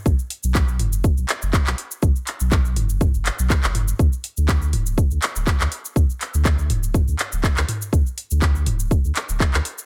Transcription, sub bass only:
X:1
M:4/4
L:1/16
Q:"Swing 16ths" 1/4=122
K:D
V:1 name="Sub bass" clef=bass
B,,, z2 B,,,3 F,,,2 z B,,, z F,,, z B,,, z2 | B,,, z2 B,,,3 F,,,2 z F,,, z B,,, z F,,,2 z | D,, z2 D,,3 D,,,2 z D,, z D,,, z D,, z2 | D,, z2 D,,3 D,,,2 z D,, z D,,, z D,, z2 |
D,, z2 D,,3 D,,,2 z D,, z D,,, z D,, z2 |]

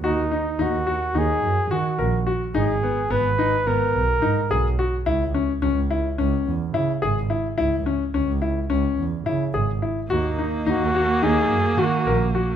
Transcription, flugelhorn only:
X:1
M:9/8
L:1/8
Q:3/8=71
K:D#phr
V:1 name="Flugelhorn"
D2 F2 G2 F2 z | G2 B2 A4 z | z8 z | z8 z |
D2 F2 G2 F2 z |]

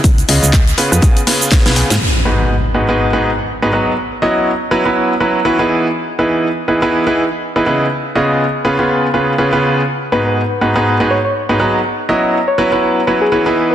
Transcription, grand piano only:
X:1
M:4/4
L:1/16
Q:"Swing 16ths" 1/4=122
K:G#m
V:1 name="Grand piano"
z2 [C,B,C^EGd]2 z2 [C,B,CEGB] [C,B,CEGB]2 z [C,B,CEGB] z [CEGB] [C,B,CEGB]2 z | z2 [G,,B,DFGB]2 z2 [G,,B,DFGB] [G,,B,DFGB]2 [G,,B,DFGB] z3 [G,,B,DFGB] [F,B,DFGB] z | z2 [F,B,CEFd]2 z2 [F,B,CEFB] [F,B,CEFB]2 z [F,B,CEFB] z [E,B,CEFB] [E,B,DEGB]2 z | z2 [E,B,DEGB]2 z2 [E,B,DEGB] [E,B,DEGB]2 [E,B,DEGB] z3 [E,B,DEGB] [C,B,DEGB] z |
z2 [C,B,C^EGd]2 z2 [C,B,CEGB] [C,B,CEGB]2 z [C,B,CEGB] z [C,B,CEGB] [C,B,CEGB]2 z | z2 [G,,B,DFGB]2 z2 [G,,B,DFGB] [G,,B,DFGB]2 [G,,B,DFGB] z3 [G,,B,DFGB] [F,B,DFGB] z | z2 [F,B,CEFd]2 z2 [F,B,CEFB] [F,B,CEFB]2 z [F,B,CEFB] z [E,B,CEFB] [E,B,DEGB]2 z |]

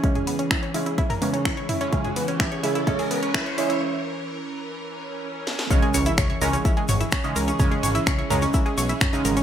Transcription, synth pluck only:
X:1
M:4/4
L:1/16
Q:1/4=127
K:C#dor
V:1 name="Synth pluck"
C G B, C E c E E E A B, C E c E C | C G B, C E c E E C G B, C E c E E | z16 | [Cc] [G,G] [cc'] [Ee] [Cc] [cc'] [Aa] [Cc] [Ee] [G,G] [cc'] [Ee] [Cc] [Dd] [Aa] [Cc] |
[Cc] [G,G] [cc'] [Ee] [Cc] [cc'] [Aa] [Cc] [Ee] [G,G] [cc'] [Ee] [Cc] [Dd] [Aa] [Cc] |]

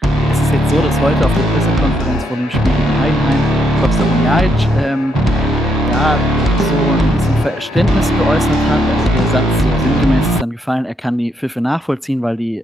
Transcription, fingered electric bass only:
X:1
M:4/4
L:1/16
Q:"Swing" 1/4=92
K:Cmix
V:1 name="Fingered electric bass" clef=bass
D,,,6- D,,, A,,,3 ^G,,, D,,,2 z2 D,,, | D,,,6- D,,, A,,,3 ^G,,, D,,,2 z2 D,,, | D,,,6- D,,, A,,,3 ^G,,, D,,,2 z2 D,,, | D,,,6- D,,, A,,,3 ^G,,, _E,,,2 G,,, B,,, D,,, |]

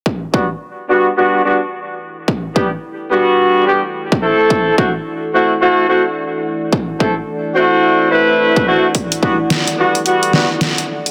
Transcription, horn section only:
X:1
M:4/4
L:1/8
Q:"Swing 16ths" 1/4=108
K:Em
V:1 name="Horn section"
z [G,B,DF] z [G,B,DF] [G,B,DF] [G,B,DF] z2 | z [G,B,DG] z [G,B,DF]2 [G,B,DG] z [A,CEA]- | [A,CEA] [A,CEF] z [A,CEF] [A,CEF] [A,CEF] z2 | z [A,CEA] z [A,CEF]2 [A,CEB]2 [A,CEF] |
z [G,B,DF] z [G,B,DF] [G,B,DF] [G,B,DF] z2 |]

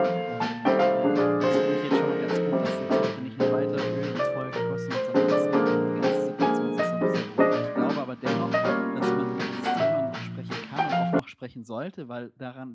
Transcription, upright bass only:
X:1
M:3/4
L:1/8
Q:"Swing" 1/4=160
K:Bbmix
V:1 name="Upright bass" clef=bass
(3F,, E,, C,, D,,2 C,,2 | B,,,2 D,,2 E,,2 | F,,2 G,,2 =A,,2 | B,,2 B,,,2 C,,2 |
B,,,2 D,,2 C,,2 | B,,,2 D,,2 E,,2 | F,,2 A,,2 (3B,, A,, F,, | E,,2 B,,,2 G,,,2 |
=E,,,2 G,,,2 =A,,,2 | B,,,2 D,,2 F,,2 |]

